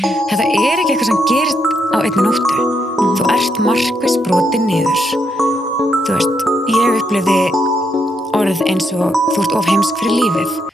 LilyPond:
<<
  \new Staff \with { instrumentName = "Synth bell" } { \time 4/4 \key cis \minor \tempo 4 = 112 gis''4 b''4 cis'''4 e'''4 | dis'''8 cis'''4 b''8 b''4. r8 | a''4 b''4 cis'''4 e'''4 | dis'''8 cis'''4 b''8 a''4. r8 |
r4 b''4 cis'''4 dis'''4 | }
  \new Staff \with { instrumentName = "FM electric piano" } { \time 4/4 \key cis \minor <dis' e' cis''>8 r16 <dis' e' cis''>8 r16 <dis' e' cis''>16 r16 <dis' e' cis''>8 r16 <dis' e' cis''>8 r16 <dis' e' cis''>16 r16 | <b e' fis' b'>8 r16 <b e' fis' b'>8 r16 <b e' fis' gis'>16 r16 <b e' fis' cis''>8 r16 <b e' fis' b'>8 r16 <b e' fis' b'>16 r16 | <cis' a' b'>8 r16 <cis' a' b'>8 r16 <cis' a' b'>16 r16 <cis' a' b'>8 r16 <cis' a' cis''>8 r16 <cis' a' b'>16 r16 | <cis' fis' a'>8 r16 <cis' fis' a'>8 r16 <cis' fis' a'>16 r16 <cis' fis' a'>8 r16 <cis' fis' a'>8 r16 <cis' fis' a'>16 r16 |
<dis' e' cis''>8 r16 <dis' e' cis''>16 r16 <dis' e' cis''>8 r16 <dis' e' e''>8 r16 <dis' e' gis'>16 r16 <dis' e' cis''>8 r16 | }
>>